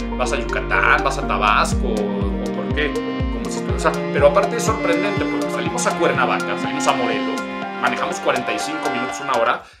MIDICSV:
0, 0, Header, 1, 7, 480
1, 0, Start_track
1, 0, Key_signature, -3, "minor"
1, 0, Tempo, 491803
1, 1681, Time_signature, 4, 2, 24, 8
1, 9244, End_track
2, 0, Start_track
2, 0, Title_t, "Synth arpeggio sound"
2, 0, Program_c, 0, 84
2, 116, Note_on_c, 0, 70, 88
2, 230, Note_off_c, 0, 70, 0
2, 242, Note_on_c, 0, 70, 92
2, 324, Note_off_c, 0, 70, 0
2, 359, Note_on_c, 0, 74, 89
2, 442, Note_off_c, 0, 74, 0
2, 479, Note_on_c, 0, 82, 67
2, 529, Note_off_c, 0, 82, 0
2, 722, Note_on_c, 0, 70, 90
2, 831, Note_off_c, 0, 70, 0
2, 843, Note_on_c, 0, 70, 98
2, 924, Note_off_c, 0, 70, 0
2, 964, Note_on_c, 0, 79, 91
2, 1045, Note_off_c, 0, 79, 0
2, 1079, Note_on_c, 0, 79, 93
2, 1194, Note_off_c, 0, 79, 0
2, 1197, Note_on_c, 0, 77, 94
2, 1281, Note_off_c, 0, 77, 0
2, 1320, Note_on_c, 0, 86, 67
2, 1370, Note_off_c, 0, 86, 0
2, 1559, Note_on_c, 0, 86, 73
2, 1642, Note_off_c, 0, 86, 0
2, 1684, Note_on_c, 0, 70, 87
2, 1792, Note_off_c, 0, 70, 0
2, 1804, Note_on_c, 0, 70, 92
2, 1885, Note_off_c, 0, 70, 0
2, 1925, Note_on_c, 0, 72, 93
2, 2005, Note_off_c, 0, 72, 0
2, 2040, Note_on_c, 0, 82, 70
2, 2090, Note_off_c, 0, 82, 0
2, 2283, Note_on_c, 0, 70, 90
2, 2385, Note_off_c, 0, 70, 0
2, 2397, Note_on_c, 0, 70, 94
2, 2481, Note_off_c, 0, 70, 0
2, 2515, Note_on_c, 0, 72, 93
2, 2600, Note_off_c, 0, 72, 0
2, 2640, Note_on_c, 0, 82, 73
2, 2690, Note_off_c, 0, 82, 0
2, 2880, Note_on_c, 0, 70, 92
2, 2994, Note_off_c, 0, 70, 0
2, 3004, Note_on_c, 0, 70, 87
2, 3085, Note_off_c, 0, 70, 0
2, 3123, Note_on_c, 0, 72, 94
2, 3204, Note_off_c, 0, 72, 0
2, 3240, Note_on_c, 0, 82, 67
2, 3290, Note_off_c, 0, 82, 0
2, 3482, Note_on_c, 0, 70, 102
2, 3595, Note_off_c, 0, 70, 0
2, 3596, Note_on_c, 0, 74, 91
2, 3681, Note_off_c, 0, 74, 0
2, 3718, Note_on_c, 0, 77, 98
2, 3802, Note_off_c, 0, 77, 0
2, 3847, Note_on_c, 0, 89, 73
2, 3893, Note_off_c, 0, 89, 0
2, 4086, Note_on_c, 0, 74, 98
2, 4191, Note_off_c, 0, 74, 0
2, 4203, Note_on_c, 0, 74, 96
2, 4284, Note_off_c, 0, 74, 0
2, 4325, Note_on_c, 0, 77, 96
2, 4405, Note_off_c, 0, 77, 0
2, 4441, Note_on_c, 0, 89, 71
2, 4490, Note_off_c, 0, 89, 0
2, 4683, Note_on_c, 0, 74, 105
2, 4790, Note_off_c, 0, 74, 0
2, 4802, Note_on_c, 0, 74, 94
2, 4883, Note_off_c, 0, 74, 0
2, 4924, Note_on_c, 0, 77, 96
2, 5004, Note_off_c, 0, 77, 0
2, 5044, Note_on_c, 0, 89, 79
2, 5092, Note_off_c, 0, 89, 0
2, 5287, Note_on_c, 0, 74, 94
2, 5393, Note_off_c, 0, 74, 0
2, 5405, Note_on_c, 0, 74, 100
2, 5485, Note_off_c, 0, 74, 0
2, 5528, Note_on_c, 0, 77, 80
2, 5606, Note_off_c, 0, 77, 0
2, 5648, Note_on_c, 0, 89, 65
2, 5694, Note_off_c, 0, 89, 0
2, 5888, Note_on_c, 0, 72, 84
2, 5994, Note_off_c, 0, 72, 0
2, 6005, Note_on_c, 0, 72, 88
2, 6085, Note_off_c, 0, 72, 0
2, 6126, Note_on_c, 0, 77, 87
2, 6205, Note_off_c, 0, 77, 0
2, 6245, Note_on_c, 0, 89, 67
2, 6292, Note_off_c, 0, 89, 0
2, 6484, Note_on_c, 0, 77, 92
2, 6564, Note_off_c, 0, 77, 0
2, 6604, Note_on_c, 0, 89, 72
2, 6652, Note_off_c, 0, 89, 0
2, 6849, Note_on_c, 0, 72, 92
2, 6955, Note_off_c, 0, 72, 0
2, 6966, Note_on_c, 0, 72, 89
2, 7046, Note_off_c, 0, 72, 0
2, 7079, Note_on_c, 0, 77, 88
2, 7162, Note_off_c, 0, 77, 0
2, 7200, Note_on_c, 0, 89, 68
2, 7250, Note_off_c, 0, 89, 0
2, 7435, Note_on_c, 0, 77, 89
2, 7520, Note_off_c, 0, 77, 0
2, 7560, Note_on_c, 0, 89, 71
2, 7610, Note_off_c, 0, 89, 0
2, 7789, Note_on_c, 0, 72, 95
2, 7896, Note_off_c, 0, 72, 0
2, 7910, Note_on_c, 0, 77, 102
2, 7997, Note_off_c, 0, 77, 0
2, 8030, Note_on_c, 0, 89, 73
2, 8085, Note_off_c, 0, 89, 0
2, 8273, Note_on_c, 0, 72, 100
2, 8378, Note_off_c, 0, 72, 0
2, 8396, Note_on_c, 0, 77, 105
2, 8481, Note_off_c, 0, 77, 0
2, 8519, Note_on_c, 0, 89, 83
2, 8569, Note_off_c, 0, 89, 0
2, 8639, Note_on_c, 0, 77, 104
2, 8722, Note_off_c, 0, 77, 0
2, 8753, Note_on_c, 0, 89, 81
2, 8806, Note_off_c, 0, 89, 0
2, 8873, Note_on_c, 0, 77, 101
2, 8959, Note_off_c, 0, 77, 0
2, 8996, Note_on_c, 0, 89, 74
2, 9048, Note_off_c, 0, 89, 0
2, 9112, Note_on_c, 0, 77, 107
2, 9199, Note_off_c, 0, 77, 0
2, 9244, End_track
3, 0, Start_track
3, 0, Title_t, "Felt piano"
3, 0, Program_c, 1, 0
3, 0, Control_c, 1, 64, 127
3, 0, Note_on_c, 1, 58, 62
3, 228, Note_off_c, 1, 58, 0
3, 247, Note_on_c, 1, 65, 65
3, 472, Note_off_c, 1, 65, 0
3, 478, Note_on_c, 1, 67, 63
3, 708, Note_off_c, 1, 67, 0
3, 716, Note_on_c, 1, 74, 74
3, 946, Note_off_c, 1, 74, 0
3, 958, Note_on_c, 1, 67, 66
3, 1097, Note_off_c, 1, 67, 0
3, 1193, Note_on_c, 1, 58, 85
3, 1425, Note_off_c, 1, 58, 0
3, 1438, Note_on_c, 1, 77, 88
3, 1668, Note_off_c, 1, 77, 0
3, 1682, Note_on_c, 1, 58, 79
3, 1693, Control_c, 1, 64, 0
3, 1886, Control_c, 1, 64, 127
3, 1909, Note_off_c, 1, 58, 0
3, 1923, Note_on_c, 1, 58, 65
3, 2150, Note_off_c, 1, 58, 0
3, 2166, Note_on_c, 1, 63, 64
3, 2392, Note_off_c, 1, 63, 0
3, 2409, Note_on_c, 1, 67, 61
3, 2633, Note_off_c, 1, 67, 0
3, 2651, Note_on_c, 1, 72, 75
3, 2874, Note_off_c, 1, 72, 0
3, 2887, Note_on_c, 1, 70, 80
3, 3112, Note_off_c, 1, 70, 0
3, 3126, Note_on_c, 1, 58, 66
3, 3350, Note_off_c, 1, 58, 0
3, 3365, Note_on_c, 1, 58, 67
3, 3591, Note_off_c, 1, 58, 0
3, 3604, Note_on_c, 1, 68, 81
3, 3615, Control_c, 1, 64, 0
3, 3812, Control_c, 1, 64, 127
3, 3830, Note_off_c, 1, 68, 0
3, 3844, Note_on_c, 1, 74, 66
3, 4071, Note_off_c, 1, 74, 0
3, 4090, Note_on_c, 1, 80, 70
3, 4313, Note_off_c, 1, 80, 0
3, 4328, Note_on_c, 1, 77, 86
3, 4553, Note_off_c, 1, 77, 0
3, 4570, Note_on_c, 1, 62, 77
3, 4789, Note_off_c, 1, 62, 0
3, 4804, Note_on_c, 1, 62, 68
3, 5030, Note_off_c, 1, 62, 0
3, 5047, Note_on_c, 1, 68, 67
3, 5272, Note_off_c, 1, 68, 0
3, 5288, Note_on_c, 1, 74, 67
3, 5513, Note_off_c, 1, 74, 0
3, 5520, Note_on_c, 1, 80, 73
3, 5533, Control_c, 1, 64, 0
3, 5677, Control_c, 1, 64, 127
3, 5749, Note_off_c, 1, 80, 0
3, 5763, Note_on_c, 1, 77, 87
3, 5990, Note_off_c, 1, 77, 0
3, 6001, Note_on_c, 1, 60, 71
3, 6223, Note_off_c, 1, 60, 0
3, 6238, Note_on_c, 1, 60, 65
3, 6460, Note_off_c, 1, 60, 0
3, 6482, Note_on_c, 1, 80, 79
3, 6710, Note_off_c, 1, 80, 0
3, 6720, Note_on_c, 1, 77, 85
3, 6948, Note_off_c, 1, 77, 0
3, 6962, Note_on_c, 1, 60, 70
3, 7186, Note_off_c, 1, 60, 0
3, 7201, Note_on_c, 1, 60, 70
3, 7422, Note_off_c, 1, 60, 0
3, 7443, Note_on_c, 1, 79, 84
3, 7455, Control_c, 1, 64, 0
3, 7650, Control_c, 1, 64, 127
3, 7670, Note_off_c, 1, 79, 0
3, 7673, Note_on_c, 1, 77, 98
3, 7898, Note_off_c, 1, 77, 0
3, 7914, Note_on_c, 1, 79, 83
3, 8146, Note_off_c, 1, 79, 0
3, 8153, Note_on_c, 1, 77, 94
3, 8378, Note_off_c, 1, 77, 0
3, 8390, Note_on_c, 1, 79, 84
3, 8616, Note_off_c, 1, 79, 0
3, 8633, Note_on_c, 1, 79, 86
3, 8856, Note_off_c, 1, 79, 0
3, 8870, Note_on_c, 1, 79, 87
3, 9096, Note_off_c, 1, 79, 0
3, 9117, Note_on_c, 1, 79, 83
3, 9244, Note_off_c, 1, 79, 0
3, 9244, End_track
4, 0, Start_track
4, 0, Title_t, "Cello"
4, 0, Program_c, 2, 42
4, 1432, Note_on_c, 2, 55, 82
4, 2632, Note_on_c, 2, 60, 92
4, 2647, Note_off_c, 2, 55, 0
4, 3348, Note_on_c, 2, 53, 94
4, 3363, Note_off_c, 2, 60, 0
4, 4554, Note_on_c, 2, 62, 105
4, 4568, Note_off_c, 2, 53, 0
4, 5278, Note_on_c, 2, 53, 97
4, 5293, Note_off_c, 2, 62, 0
4, 6467, Note_off_c, 2, 53, 0
4, 6473, Note_on_c, 2, 60, 103
4, 7205, Note_on_c, 2, 55, 98
4, 7220, Note_off_c, 2, 60, 0
4, 8408, Note_on_c, 2, 62, 91
4, 8422, Note_off_c, 2, 55, 0
4, 9124, Note_off_c, 2, 62, 0
4, 9244, End_track
5, 0, Start_track
5, 0, Title_t, "String quartet"
5, 0, Program_c, 3, 48
5, 0, Note_on_c, 3, 50, 68
5, 0, Note_on_c, 3, 55, 65
5, 0, Note_on_c, 3, 58, 60
5, 0, Note_on_c, 3, 65, 73
5, 1642, Note_off_c, 3, 65, 0
5, 1662, Note_off_c, 3, 50, 0
5, 1662, Note_off_c, 3, 55, 0
5, 1663, Note_off_c, 3, 58, 0
5, 1692, Note_on_c, 3, 55, 62
5, 1693, Note_on_c, 3, 48, 71
5, 1694, Note_on_c, 3, 63, 70
5, 1699, Note_on_c, 3, 58, 58
5, 3588, Note_off_c, 3, 48, 0
5, 3588, Note_off_c, 3, 55, 0
5, 3588, Note_off_c, 3, 63, 0
5, 3591, Note_off_c, 3, 58, 0
5, 3605, Note_on_c, 3, 50, 74
5, 3605, Note_on_c, 3, 65, 85
5, 3607, Note_on_c, 3, 53, 66
5, 3611, Note_on_c, 3, 56, 66
5, 5504, Note_off_c, 3, 50, 0
5, 5526, Note_on_c, 3, 48, 75
5, 7406, Note_off_c, 3, 53, 0
5, 7408, Note_off_c, 3, 56, 0
5, 7424, Note_off_c, 3, 48, 0
5, 7454, Note_on_c, 3, 58, 74
5, 7456, Note_on_c, 3, 50, 81
5, 7461, Note_on_c, 3, 55, 75
5, 9244, Note_off_c, 3, 50, 0
5, 9244, Note_off_c, 3, 55, 0
5, 9244, Note_off_c, 3, 58, 0
5, 9244, Note_off_c, 3, 65, 0
5, 9244, End_track
6, 0, Start_track
6, 0, Title_t, "Sub bass"
6, 0, Program_c, 4, 38
6, 0, Note_on_c, 4, 31, 82
6, 1656, Note_off_c, 4, 31, 0
6, 9244, End_track
7, 0, Start_track
7, 0, Title_t, "Drums"
7, 0, Note_on_c, 9, 42, 50
7, 98, Note_off_c, 9, 42, 0
7, 480, Note_on_c, 9, 42, 48
7, 578, Note_off_c, 9, 42, 0
7, 962, Note_on_c, 9, 42, 49
7, 1059, Note_off_c, 9, 42, 0
7, 1439, Note_on_c, 9, 42, 52
7, 1537, Note_off_c, 9, 42, 0
7, 1679, Note_on_c, 9, 36, 88
7, 1777, Note_off_c, 9, 36, 0
7, 1921, Note_on_c, 9, 42, 52
7, 2019, Note_off_c, 9, 42, 0
7, 2160, Note_on_c, 9, 36, 91
7, 2258, Note_off_c, 9, 36, 0
7, 2401, Note_on_c, 9, 42, 53
7, 2498, Note_off_c, 9, 42, 0
7, 2641, Note_on_c, 9, 36, 99
7, 2739, Note_off_c, 9, 36, 0
7, 2884, Note_on_c, 9, 42, 51
7, 2982, Note_off_c, 9, 42, 0
7, 3123, Note_on_c, 9, 36, 93
7, 3220, Note_off_c, 9, 36, 0
7, 3365, Note_on_c, 9, 42, 61
7, 3462, Note_off_c, 9, 42, 0
7, 3603, Note_on_c, 9, 36, 92
7, 3701, Note_off_c, 9, 36, 0
7, 3845, Note_on_c, 9, 42, 58
7, 3942, Note_off_c, 9, 42, 0
7, 4082, Note_on_c, 9, 36, 105
7, 4180, Note_off_c, 9, 36, 0
7, 4328, Note_on_c, 9, 42, 58
7, 4425, Note_off_c, 9, 42, 0
7, 4563, Note_on_c, 9, 36, 101
7, 4661, Note_off_c, 9, 36, 0
7, 4810, Note_on_c, 9, 42, 60
7, 4908, Note_off_c, 9, 42, 0
7, 5043, Note_on_c, 9, 36, 100
7, 5140, Note_off_c, 9, 36, 0
7, 5286, Note_on_c, 9, 42, 63
7, 5384, Note_off_c, 9, 42, 0
7, 5522, Note_on_c, 9, 36, 99
7, 5620, Note_off_c, 9, 36, 0
7, 5763, Note_on_c, 9, 42, 60
7, 5861, Note_off_c, 9, 42, 0
7, 6001, Note_on_c, 9, 36, 107
7, 6098, Note_off_c, 9, 36, 0
7, 6246, Note_on_c, 9, 42, 63
7, 6343, Note_off_c, 9, 42, 0
7, 6480, Note_on_c, 9, 36, 102
7, 6577, Note_off_c, 9, 36, 0
7, 6719, Note_on_c, 9, 42, 65
7, 6817, Note_off_c, 9, 42, 0
7, 6960, Note_on_c, 9, 36, 105
7, 7058, Note_off_c, 9, 36, 0
7, 7200, Note_on_c, 9, 42, 70
7, 7298, Note_off_c, 9, 42, 0
7, 7439, Note_on_c, 9, 36, 104
7, 7537, Note_off_c, 9, 36, 0
7, 7680, Note_on_c, 9, 42, 61
7, 7777, Note_off_c, 9, 42, 0
7, 7918, Note_on_c, 9, 36, 109
7, 8016, Note_off_c, 9, 36, 0
7, 8161, Note_on_c, 9, 42, 65
7, 8258, Note_off_c, 9, 42, 0
7, 8398, Note_on_c, 9, 36, 109
7, 8495, Note_off_c, 9, 36, 0
7, 8641, Note_on_c, 9, 42, 61
7, 8739, Note_off_c, 9, 42, 0
7, 8877, Note_on_c, 9, 36, 112
7, 8975, Note_off_c, 9, 36, 0
7, 9116, Note_on_c, 9, 42, 67
7, 9213, Note_off_c, 9, 42, 0
7, 9244, End_track
0, 0, End_of_file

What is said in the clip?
¿Vas a Yucatán? ¿Vas a Tabasco? ¿O por qué? Como si sea, pero aparte es sorprendente porque salimos a Cuernavaca, salimos a Morelos, manejamos 45 minutos, una hora,